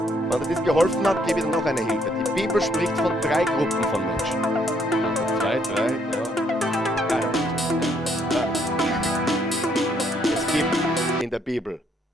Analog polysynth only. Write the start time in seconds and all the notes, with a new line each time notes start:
Already playing: A3 E4 A4
1.05 A3 E4 A4
1.53 A3 E4 A4
2.74 A3 E4 A4
3.47 A3 E4 A4
4.92 A3 E4 A4
5.40 A3 E4 A4
6.61 A3 E4 A4
7.34 E3 B3 E4
8.79 E3 B3 E4
9.27 E3 B3 E4
10.48 E3 B3 E4